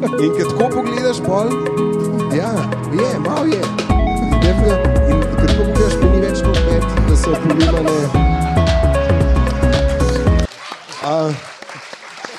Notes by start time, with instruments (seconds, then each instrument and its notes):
Already playing: analog synth pad C#3 E3 B3 D#4, fm electric piano E3 B3 C#4 D#4 G#4
0.06 high agogo, shaker
0.13 soft synth lead B4
0.18 soft synth lead G#4, shaker
0.34 shaker
0.44 high agogo, shaker
0.60 soft synth lead B4, cross-stick, shaker
0.71 soft synth lead G#4, shaker
0.86 high agogo, shaker
0.97 cross-stick, shaker
1.13 shaker
1.24 low woodblock, shaker
1.39 shaker
1.50 soft synth lead G#4, high agogo, shaker
1.66 cross-stick, shaker
1.77 analog synth pad B2 G#3, fm electric piano E3 G#3 B3 D#4 G#4, high agogo, shaker
1.93 shaker
2.04 shaker
2.19 high agogo, shaker
2.30 low woodblock, shaker
2.46 shaker
2.56 high agogo, shaker
2.72 cross-stick, shaker
2.83 shaker
2.98 cross-stick, high agogo, shaker
3.10 shaker
3.25 cross-stick, shaker
3.36 snare, low woodblock, shaker
3.52 snare, shaker
3.63 snare, high agogo, shaker
3.78 snare, shaker
3.89 log drum bass F#1, analog synth pad B2 A3 E4 G#4, fm electric piano F#3 G#3 B3 E4 G#4, soft synth lead F#5, kick, high agogo, shaker
3.96 fm electric piano A3, soft synth lead E5
4.07 soft synth lead F#5
4.16 shaker
4.31 log drum bass A1, soft synth lead E5, high agogo, shaker
4.43 kick, clap, low woodblock, shaker
4.58 log drum bass A1, shaker
4.69 soft synth lead C#5, high agogo, shaker
4.85 log drum bass B1, cross-stick, shaker
4.96 log drum bass A1, kick, shaker
5.11 log drum bass F#1, high agogo, shaker
5.22 cross-stick, shaker
5.38 log drum bass F#1, soft synth lead C#5, shaker
5.49 log drum bass A1, fm electric piano F#3 A3 B3 E4 G#4, kick, clap, low woodblock, shaker
5.64 shaker
5.75 log drum bass F#1, soft synth lead B4, open hi-hat, high agogo, shaker
5.91 cross-stick, shaker
6.01 log drum bass G#1, analog synth pad C3 F#3, fm electric piano F#3 B3 C4 E4 G#4, soft synth lead C#5, kick, high agogo, shaker
6.29 soft synth lead C5, shaker
6.44 log drum bass G#1, high agogo, shaker
6.55 soft synth lead B4, kick, clap, low woodblock, shaker
6.71 log drum bass G#1, shaker
6.81 high agogo, shaker
6.97 log drum bass G#1, cross-stick, shaker
7.08 kick, shaker
7.23 cross-stick, high agogo, shaker
7.35 shaker
7.50 cross-stick, shaker
7.61 kick, clap, low woodblock, shaker
7.77 cross-stick, shaker
7.88 cross-stick, open hi-hat, high agogo, shaker
8.03 shaker
8.14 log drum bass C#2, analog synth pad C#3 G#3 B3 C#4, fm electric piano D#3 E3 B3 C#4 G#4, soft synth lead F#5, kick, high agogo, shaker
8.41 shaker
8.56 log drum bass E2, soft synth lead E5, high agogo, shaker
8.68 kick, clap, low woodblock, shaker
8.83 log drum bass C#2, shaker
8.94 soft synth lead C#5, high agogo, shaker
9.09 log drum bass E2, cross-stick, shaker
9.21 log drum bass C#2, kick, shaker
9.36 log drum bass B1, high agogo, shaker
9.47 cross-stick, shaker
9.63 log drum bass B1, soft synth lead C#5, shaker
9.74 log drum bass C#2, kick, clap, low woodblock, shaker
9.89 shaker
10.00 log drum bass B1, fm electric piano E3 B3 C#4 D#4 G#4, soft synth lead B4, open hi-hat, high agogo, shaker
10.15 cross-stick, shaker
10.26 log drum bass E2, fm electric piano E3 G#3 B3 D#4 G#4, analog synth pad E3 G#3 D#4, soft synth lead D#5, kick, high agogo, shaker
10.42 shaker